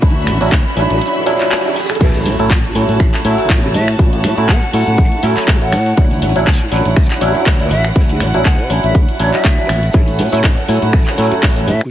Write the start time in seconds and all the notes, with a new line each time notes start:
Already playing: F#4 E5, riser
0.02 D2 F#3 C#4 D4 E4 B5, kick, closed hi-hat
0.27 A1, finger snap, open hi-hat
0.40 A1 F#3 C#4 D4 E4, closed hi-hat
0.52 kick, clap, closed hi-hat
0.76 A1 F#3 C#4 D4 E4, open hi-hat
0.90 A1, closed hi-hat
1.01 closed hi-hat
1.26 F#3 C#4 D4 E4, open hi-hat
1.40 clap, closed hi-hat
1.51 clap, closed hi-hat
1.64 F#3 C#4 D4 E4
1.76 open hi-hat
1.90 finger snap, closed hi-hat
1.95 closed hi-hat
2.00 A1 F#3 A3 C#4 E4 F#4 C#5 A5, kick, closed hi-hat, crash, impact, shaker
2.14 closed hi-hat, shaker
2.26 A2, open hi-hat, shaker
2.39 A2 F#3 A3 C#4 E4, closed hi-hat, shaker
2.50 A1, kick, clap, closed hi-hat, shaker
2.64 closed hi-hat
2.75 A2 F#3 A3 C#4 E4, open hi-hat, shaker
2.89 A2, closed hi-hat, shaker
3.00 A1, finger snap, kick, closed hi-hat, shaker
3.14 clap, closed hi-hat
3.24 A2 F#3 A3 C#4 E4, open hi-hat, shaker
3.38 muted fingered electric bass stroke, closed hi-hat, shaker
3.49 A1, kick, clap, closed hi-hat, shaker
3.63 F#3 A3 C#4 E4, closed hi-hat
3.74 A2 E5, open hi-hat, shaker
3.88 finger snap, closed hi-hat, shaker
3.99 A1 F#3 A3 C#4 E4, kick, closed hi-hat, shaker
4.13 closed hi-hat, shaker
4.24 A2, finger snap, open hi-hat, shaker
4.37 A2 F#3 A3 C#4 E4, closed hi-hat, shaker
4.49 A1 F#5, kick, clap, closed hi-hat, shaker
4.62 closed hi-hat
4.73 A2 F#3 A3 C#4 E4 F#5, open hi-hat, shaker
4.87 A2, closed hi-hat, shaker
4.98 A1, kick, closed hi-hat, shaker
5.12 muted fingered electric bass stroke, closed hi-hat
5.23 A2 F#3 A3 C#4 E4, open hi-hat, shaker
5.37 muted fingered electric bass stroke, clap, closed hi-hat, shaker
5.48 A1, kick, clap, closed hi-hat, shaker
5.61 F#3 A3 C#4 E4 F#5, closed hi-hat
5.72 A2, finger snap, open hi-hat, shaker
5.86 closed hi-hat, shaker
5.97 D2 F#3 C#4 D4 E4 F#5, kick, closed hi-hat, shaker
6.11 closed hi-hat, shaker
6.22 A1, open hi-hat, shaker
6.35 A1 F#3 C#4 D4 E4, closed hi-hat, shaker
6.47 D2, kick, clap, closed hi-hat, shaker
6.61 closed hi-hat
6.71 A1 F#3 C#4 D4 E4, open hi-hat, shaker
6.85 A1, closed hi-hat, shaker
6.96 D2, finger snap, kick, closed hi-hat, shaker
7.10 clap, closed hi-hat
7.21 A1 F#3 C#4 D4 E4, open hi-hat, shaker
7.35 muted fingered electric bass stroke, closed hi-hat, shaker
7.46 D2, kick, clap, closed hi-hat, shaker
7.59 F#3 C#4 D4 E4, closed hi-hat
7.71 A1 E5, open hi-hat, shaker
7.85 finger snap, closed hi-hat, shaker
7.95 D2 F#3 C#4 D4 E4, kick, closed hi-hat, shaker
8.09 closed hi-hat, shaker
8.20 A1, finger snap, open hi-hat, shaker
8.34 A1 F#3 C#4 D4 E4, closed hi-hat, shaker
8.45 D2 F#5, kick, clap, closed hi-hat, shaker
8.59 closed hi-hat
8.70 A1 F#3 C#4 D4 E4, open hi-hat, shaker
8.84 A1 E5, closed hi-hat, shaker
8.95 kick, closed hi-hat, shaker
9.09 closed hi-hat
9.19 A1 F#3 C#4 D4 E4 C#5, open hi-hat, shaker
9.33 E5, clap, closed hi-hat, shaker
9.44 D2, kick, clap, closed hi-hat, shaker
9.58 F#3 C#4 D4 E4, closed hi-hat
9.69 A1, finger snap, open hi-hat, shaker
9.83 closed hi-hat, shaker
9.94 A1 F#3 A3 C#4 E4 A4 F#5, kick, closed hi-hat, shaker
10.08 closed hi-hat, shaker
10.19 A2, open hi-hat, shaker
10.32 A2 F#3 A3 C#4 E4, closed hi-hat, shaker
10.44 A1, kick, clap, closed hi-hat, shaker
10.57 closed hi-hat
10.68 A2 F#3 A3 C#4 E4, open hi-hat, shaker
10.82 A2, closed hi-hat, shaker
10.93 A1, finger snap, kick, closed hi-hat, shaker
11.07 clap, closed hi-hat
11.18 A2 F#3 A3 C#4 E4, open hi-hat, shaker
11.32 muted fingered electric bass stroke, closed hi-hat, shaker
11.43 A1, kick, clap, closed hi-hat, shaker
11.56 F#3 A3 C#4 E4, closed hi-hat
11.67 A2 E5, open hi-hat, shaker